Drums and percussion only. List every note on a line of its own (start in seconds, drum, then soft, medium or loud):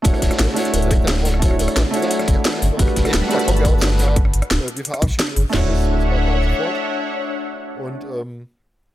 0.04 kick loud
0.04 closed hi-hat medium
0.04 closed hi-hat loud
0.14 cross-stick soft
0.14 closed hi-hat soft
0.22 kick medium
0.22 snare medium
0.22 closed hi-hat medium
0.31 cross-stick medium
0.31 snare medium
0.31 closed hi-hat soft
0.39 snare loud
0.39 closed hi-hat medium
0.39 closed hi-hat loud
0.47 snare soft
0.56 snare medium
0.56 closed hi-hat medium
0.65 snare soft
0.65 closed hi-hat soft
0.74 closed hi-hat loud
0.82 closed hi-hat soft
0.91 kick loud
0.91 closed hi-hat medium
1.07 snare loud
1.07 closed hi-hat loud
1.07 open hi-hat medium
1.16 snare soft
1.25 snare medium
1.25 closed hi-hat medium
1.25 open hi-hat medium
1.34 cross-stick soft
1.42 kick loud
1.42 closed hi-hat loud
1.42 closed hi-hat medium
1.51 cross-stick soft
1.59 closed hi-hat medium
1.68 cross-stick soft
1.68 closed hi-hat medium
1.68 closed hi-hat soft
1.76 snare loud
1.76 closed hi-hat loud
1.76 closed hi-hat medium
1.94 closed hi-hat medium
2.02 snare soft
2.02 closed hi-hat soft
2.11 closed hi-hat medium
2.11 closed hi-hat loud
2.19 cross-stick medium
2.19 snare soft
2.19 closed hi-hat soft
2.28 kick loud
2.28 closed hi-hat medium
2.45 snare loud
2.45 closed hi-hat medium
2.54 cross-stick soft
2.54 snare medium
2.62 closed hi-hat medium
2.62 open hi-hat medium
2.79 kick loud
2.79 closed hi-hat medium
2.87 cross-stick soft
2.87 closed hi-hat soft
2.96 kick medium
2.96 snare medium
2.96 closed hi-hat medium
3.05 cross-stick soft
3.05 snare medium
3.05 closed hi-hat soft
3.13 snare loud
3.13 closed hi-hat medium
3.23 snare soft
3.31 snare soft
3.31 closed hi-hat medium
3.39 snare soft
3.39 closed hi-hat soft
3.48 closed hi-hat medium
3.57 closed hi-hat soft
3.65 kick loud
3.65 closed hi-hat medium
3.82 snare loud
3.82 closed hi-hat medium
3.82 open hi-hat medium
3.91 snare soft
3.99 snare medium
3.99 closed hi-hat medium
3.99 open hi-hat medium
4.08 cross-stick soft
4.16 kick loud
4.16 closed hi-hat medium
4.25 cross-stick soft
4.34 closed hi-hat medium
4.42 cross-stick soft
4.42 closed hi-hat soft
4.51 snare loud
4.51 closed hi-hat medium
4.68 closed hi-hat medium
4.77 closed hi-hat soft
4.85 closed hi-hat medium
4.94 cross-stick soft
4.94 closed hi-hat soft
5.02 kick loud
5.02 closed hi-hat medium
5.19 snare loud
5.19 closed hi-hat medium
5.28 cross-stick soft
5.36 open hi-hat medium
5.53 snare loud
5.53 floor tom loud
5.53 crash medium